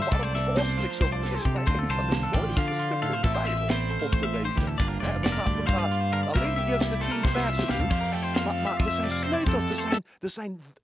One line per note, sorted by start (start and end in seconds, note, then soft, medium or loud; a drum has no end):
0.00 0.12 D4 medium
0.00 0.13 F4 medium
0.00 0.12 C5 medium
0.00 0.13 E5 medium
0.11 0.85 C2 loud
0.11 0.78 C3 medium
0.11 1.69 A3 soft
0.11 0.58 D4 medium
0.11 0.23 A4 medium
0.11 0.34 A4 medium
0.11 0.58 D5 medium
0.11 kick loud
0.11 closed hi-hat medium
0.23 0.34 C5 medium
0.34 1.23 A4 medium
0.34 0.58 E5 medium
0.34 snare soft
0.34 closed hi-hat medium
0.56 0.68 C4 medium
0.56 1.43 C5 medium
0.56 0.79 D5 medium
0.56 snare loud
0.56 closed hi-hat loud
0.68 1.68 D4 soft
0.77 2.34 F3 medium
0.77 0.90 C5 medium
0.77 snare soft
0.77 closed hi-hat medium
0.90 1.01 A#4 medium
1.01 1.37 C2 medium
1.01 1.12 C5 medium
1.01 kick loud
1.01 snare soft
1.01 closed hi-hat medium
1.12 1.35 D5 medium
1.23 1.70 A4 medium
1.23 snare soft
1.23 closed hi-hat medium
1.35 1.46 C5 medium
1.45 1.68 C3 medium
1.45 1.64 C3 medium
1.45 1.56 G4 medium
1.45 kick medium
1.45 closed hi-hat medium
1.56 1.67 A4 medium
1.66 1.86 D2 medium
1.66 3.21 D3 medium
1.66 2.12 C4 medium
1.66 2.13 D4 soft
1.66 1.79 C5 medium
1.66 kick loud
1.66 closed hi-hat medium
1.71 1.90 F4 medium
1.79 1.90 A4 medium
1.89 2.26 C2 medium
1.89 2.78 F4 medium
1.89 2.12 C5 medium
1.89 2.34 A5 loud
1.89 closed hi-hat medium
2.11 2.24 C4 medium
2.11 snare loud
2.11 closed hi-hat medium
2.23 3.24 D4 medium
2.23 2.34 A4 medium
2.34 2.53 A1 medium
2.34 3.24 F3 medium
2.34 2.57 D5 medium
2.34 2.57 G5 medium
2.34 kick medium
2.34 closed hi-hat medium
2.57 3.12 D3 loud
2.57 2.67 C5 medium
2.57 2.99 F5 medium
2.57 kick loud
2.57 snare soft
2.57 closed hi-hat loud
2.68 2.91 D5 medium
2.79 3.24 F4 medium
2.79 closed hi-hat medium
2.91 3.02 C5 medium
3.02 3.21 A2 medium
3.02 3.13 A4 medium
3.02 3.24 F5 medium
3.02 closed hi-hat medium
3.13 3.23 C5 medium
3.24 3.97 A1 loud
3.24 4.77 A2 medium
3.24 4.78 C4 medium
3.24 3.68 E4 medium
3.24 3.47 G4 medium
3.24 3.34 A4 medium
3.24 3.45 E5 medium
3.24 kick loud
3.24 closed hi-hat medium
3.34 3.47 C5 medium
3.46 3.57 F4 medium
3.46 3.69 E5 medium
3.46 3.68 E5 medium
3.46 snare soft
3.46 closed hi-hat medium
3.57 4.33 G4 medium
3.68 4.77 E4 medium
3.68 4.31 C5 medium
3.68 3.90 D5 medium
3.68 snare loud
3.68 closed hi-hat medium
3.90 4.77 A3 medium
3.90 3.99 C5 medium
3.90 closed hi-hat medium
3.99 4.12 A#4 medium
4.12 4.49 A1 medium
4.12 4.23 C5 medium
4.12 kick loud
4.12 closed hi-hat medium
4.23 4.45 E5 medium
4.34 4.46 F4 medium
4.34 closed hi-hat medium
4.45 4.80 G4 medium
4.45 4.57 C5 medium
4.56 4.76 D2 medium
4.56 4.76 E3 medium
4.56 4.67 G4 medium
4.56 kick medium
4.56 snare soft
4.56 closed hi-hat medium
4.67 4.79 A4 medium
4.78 4.98 G1 medium
4.78 6.32 G2 medium
4.78 6.33 A#3 medium
4.78 5.25 D4 medium
4.78 5.02 F4 medium
4.78 4.88 D5 medium
4.78 kick loud
4.78 closed hi-hat medium
4.88 5.00 A#4 medium
5.00 5.39 F1 medium
5.00 5.90 F4 medium
5.00 5.23 D5 medium
5.00 snare soft
5.00 closed hi-hat medium
5.25 6.34 D4 medium
5.25 5.67 D5 medium
5.25 snare loud
5.25 closed hi-hat medium
5.32 5.44 A#4 medium
5.44 5.64 D2 medium
5.44 7.03 G3 medium
5.44 5.66 D5 medium
5.44 kick medium
5.44 closed hi-hat medium
5.67 6.23 G2 medium
5.67 5.78 C5 medium
5.67 6.12 F5 loud
5.67 kick loud
5.67 closed hi-hat medium
5.78 6.01 D5 medium
5.91 6.36 F4 medium
5.91 closed hi-hat medium
6.01 6.12 C5 medium
6.12 6.32 D3 medium
6.12 6.23 A#4 medium
6.12 6.20 F5 loud
6.12 closed hi-hat medium
6.23 6.33 D5 medium
6.34 7.08 C2 medium
6.34 7.91 C3 medium
6.34 7.89 A#3 medium
6.34 6.80 E4 medium
6.34 6.57 G4 medium
6.34 6.45 A#4 medium
6.34 7.44 E5 medium
6.34 kick loud
6.34 closed hi-hat medium
6.45 6.56 C5 medium
6.56 7.47 G4 medium
6.56 6.79 E5 medium
6.56 closed hi-hat medium
6.79 7.90 E4 medium
6.79 7.01 D5 medium
6.79 snare loud
6.79 closed hi-hat loud
7.01 7.89 G3 medium
7.01 7.25 A4 medium
7.01 7.13 C5 medium
7.01 closed hi-hat medium
7.11 7.24 A#4 medium
7.23 7.61 C2 medium
7.23 7.34 C5 medium
7.23 7.48 C5 medium
7.23 kick loud
7.23 snare medium
7.34 7.58 E5 medium
7.34 snare medium
7.47 7.59 F4 medium
7.47 7.70 E5 loud
7.58 7.91 G4 medium
7.58 7.69 C5 medium
7.58 snare medium
7.68 7.88 C2 medium
7.68 7.89 G2 medium
7.68 7.80 G4 medium
7.68 8.12 F5 medium
7.68 snare medium
7.79 7.90 A4 medium
7.79 floor tom medium
7.90 8.64 F2 medium
7.90 9.46 F2 medium
7.90 8.81 G4 medium
7.90 8.00 C5 medium
7.90 kick loud
7.90 crash loud
8.01 8.12 A#4 medium
8.12 9.70 A3 medium
8.12 8.23 A4 medium
8.12 8.35 G5 medium
8.12 closed hi-hat medium
8.23 8.45 C5 medium
8.35 9.26 C4 medium
8.35 8.80 F5 medium
8.35 snare loud
8.35 closed hi-hat medium
8.45 8.68 A4 medium
8.58 9.99 F3 medium
8.58 closed hi-hat medium
8.67 8.77 E5 medium
8.77 9.35 F2 medium
8.77 8.87 D5 medium
8.77 9.04 E5 loud
8.77 kick medium
8.77 closed hi-hat medium
8.82 8.93 F4 medium
8.88 9.11 E5 medium
8.93 9.46 G4 medium
9.02 9.49 C3 medium
9.02 9.24 D5 loud
9.02 closed hi-hat medium
9.11 9.22 F5 medium
9.22 9.91 C4 medium
9.22 9.31 C5 medium
9.22 9.33 E5 medium
9.22 closed hi-hat medium
9.33 9.44 D5 medium
9.44 9.99 F2 medium
9.44 9.65 F2 loud
9.44 9.99 G4 medium
9.44 9.56 C5 medium
9.44 kick loud
9.44 closed hi-hat medium
9.48 9.95 A4 medium
9.56 9.78 A4 medium
9.69 9.99 A3 medium
9.69 snare soft
9.69 closed hi-hat medium
9.78 9.90 C5 medium
9.91 9.99 E4 medium
9.91 9.99 A4 medium
9.91 snare loud
9.91 closed hi-hat medium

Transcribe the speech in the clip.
waarom worstel ik zo? Want het is voor mij een van de mooiste stukken in de Bijbel om te lezen. En we gaan, we gaan alleen die eerste tien versen doen. Maar, maar er zijn sleutels, er zijn, er zijn